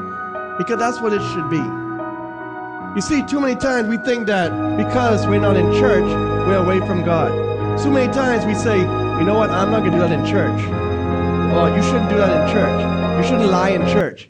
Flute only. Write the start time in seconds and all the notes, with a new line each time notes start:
Already playing: D#6
1.96 B5
2.79 D#6
3.61 F#6
4.44 D#6
7.59 D#6
10.72 D#6
13.81 D#6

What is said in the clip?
Because that's what it should be. You see, too many times we think that because we're not in church, we're away from God. So many times we say, you know what, I'm not going to do that in church. Or you shouldn't do that in church. You shouldn't lie in church.